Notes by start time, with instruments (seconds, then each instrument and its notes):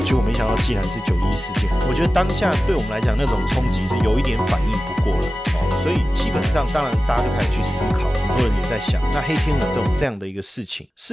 Already playing: string section G#4 C#5 F#5, analog synth pad C#6
0.00 tambourine, shaker
0.09 analog synth bass F#1, fm electric piano F#3 C#4 E4 F#4 B4, analog synth pad B5, kick, closed hi-hat, ride, tambourine, high conga, shaker
0.34 cross-stick, open hi-hat, tambourine, shaker
0.44 string section B5
0.49 analog synth bass F#1, fm electric piano F#3 C#4 E4 F#4 B4, closed hi-hat, tambourine, high conga, shaker
0.58 analog synth bass F#1, fm electric piano E4 B4, kick, clap, closed hi-hat, ride, shaker
0.73 closed hi-hat, tambourine
0.83 cross-stick, open hi-hat, tambourine, high conga, shaker
0.97 closed hi-hat, tambourine, shaker
1.07 kick, closed hi-hat, ride, tambourine, shaker
1.22 analog synth bass F#1, fm electric piano F#3 B3 E4 G#4 B4, tambourine, high conga
1.32 open hi-hat, tambourine, shaker
1.46 closed hi-hat, tambourine, shaker
1.56 kick, clap, closed hi-hat, ride, tambourine, shaker
1.71 analog synth bass F#1, fm electric piano F#3 B3 E4 G#4 B4, tambourine, high conga
1.80 analog synth bass F#1, fm electric piano F#3 B3 E4 G#4 B4, open hi-hat, tambourine, shaker
1.95 closed hi-hat, tambourine, shaker
2.05 analog synth bass F#1, fm electric piano F#3 E4 F#4, kick, closed hi-hat, ride, tambourine, high conga, shaker
2.29 cross-stick, open hi-hat, tambourine, shaker
2.44 analog synth bass F#2, fm electric piano F#3 C#4 E4 F#4 B4, closed hi-hat, tambourine, high conga, shaker
2.54 analog synth bass F#1, fm electric piano C#4 E4 F#4 B4, kick, clap, closed hi-hat, ride, shaker
2.68 closed hi-hat, tambourine
2.78 string section G#4, open hi-hat, tambourine, high conga, shaker
2.93 closed hi-hat, tambourine, shaker
3.02 kick, closed hi-hat, ride, tambourine, shaker
3.17 tambourine, high conga
3.27 analog synth bass F#1, fm electric piano F#3 B3 D#4 F#4 A#4, open hi-hat, tambourine, shaker
3.41 closed hi-hat, tambourine, shaker
3.51 analog synth bass F#2, fm electric piano F#3 B3 D#4 F#4 A#4, kick, clap, closed hi-hat, ride, tambourine, shaker
3.66 tambourine, high conga
3.76 open hi-hat, tambourine, shaker
3.90 analog synth bass F#2, fm electric piano F#3 B3 D#4 F#4 A#4, closed hi-hat, tambourine, shaker
4.00 analog synth bass F#1, fm electric piano F#3 C#4 E4 F#4 B4, kick, closed hi-hat, ride, tambourine, high conga, shaker
4.16 string section F#5
4.24 cross-stick, open hi-hat, tambourine, shaker
4.35 string section C#5 B5
4.39 analog synth bass F#2, fm electric piano F#3 C#4 E4 F#4 B4, closed hi-hat, tambourine, high conga, shaker
4.49 analog synth bass F#1, fm electric piano C#4 F#4 B4, kick, clap, closed hi-hat, ride, tambourine, shaker
4.62 closed hi-hat, tambourine
4.73 cross-stick, open hi-hat, tambourine, high conga, shaker
4.87 closed hi-hat, tambourine, shaker
4.98 kick, closed hi-hat, ride, tambourine, shaker
5.11 analog synth bass F#1, fm electric piano F#3 B3 E4 G#4 B4, tambourine, high conga
5.22 open hi-hat, tambourine, shaker
5.36 closed hi-hat, tambourine, shaker
5.46 kick, clap, closed hi-hat, ride, shaker
5.61 analog synth bass F#2, fm electric piano F#3 B3 E4 G#4 B4, tambourine, high conga
5.71 analog synth bass F#2, fm electric piano F#3 B3 E4 G#4 B4, open hi-hat, tambourine, shaker
5.85 closed hi-hat, tambourine, shaker
5.94 analog synth bass F#1, fm electric piano F#3 F#4, kick, closed hi-hat, ride, tambourine, high conga, shaker
6.20 cross-stick, open hi-hat, tambourine, shaker
6.34 analog synth bass F#2, fm electric piano F#3 C#4 E4 F#4 B4, closed hi-hat, tambourine, high conga, shaker
6.43 analog synth bass F#1, fm electric piano C#4 E4 F#4 B4, kick, clap, closed hi-hat, ride, tambourine, shaker
6.58 closed hi-hat, tambourine
6.67 open hi-hat, tambourine, high conga, shaker
6.83 closed hi-hat, tambourine, shaker
6.93 kick, closed hi-hat, ride, tambourine, shaker
7.07 closed hi-hat, tambourine, high conga
7.17 analog synth bass F#1, fm electric piano F#3 B3 D#4 F#4 A#4, open hi-hat, tambourine, shaker
7.32 closed hi-hat, tambourine, shaker
7.41 analog synth bass F#1, fm electric piano F#3 B3 D#4 F#4 A#4, kick, clap, closed hi-hat, ride, tambourine, shaker
7.56 tambourine, high conga
7.66 open hi-hat, tambourine, shaker
7.80 analog synth bass F#1, fm electric piano F#3 B3 D#4 F#4 A#4, closed hi-hat, tambourine, shaker
7.90 analog synth bass F#1, fm electric piano F#3 C#4 E4 F#4 B4, analog synth pad B5, kick, closed hi-hat, ride, tambourine, high conga, shaker
8.15 cross-stick, open hi-hat, tambourine, shaker
8.25 string section B5
8.29 analog synth bass F#1, fm electric piano F#3 C#4 E4 F#4 B4, closed hi-hat, tambourine, high conga, shaker
8.39 analog synth bass F#1, fm electric piano B4, kick, clap, closed hi-hat, ride, tambourine, shaker
8.54 closed hi-hat, tambourine
8.64 cross-stick, open hi-hat, tambourine, high conga, shaker
8.78 closed hi-hat, tambourine, shaker
8.88 kick, closed hi-hat, ride, tambourine, shaker
9.02 analog synth bass F#1, fm electric piano F#3 B3 E4 G#4 B4, tambourine, high conga
9.12 open hi-hat, tambourine, shaker
9.26 closed hi-hat, tambourine, shaker
9.36 kick, clap, closed hi-hat, ride, tambourine, shaker
9.51 analog synth bass F#1, fm electric piano F#3 B3 E4 G#4 B4, tambourine, high conga
9.61 analog synth bass F#2, fm electric piano F#3 B3 E4 G#4 B4, open hi-hat, tambourine, shaker
9.75 closed hi-hat, tambourine, shaker
9.85 analog synth bass F#1, fm electric piano F#3 C#4 E4 F#4 B4, kick, closed hi-hat, ride, tambourine, high conga, shaker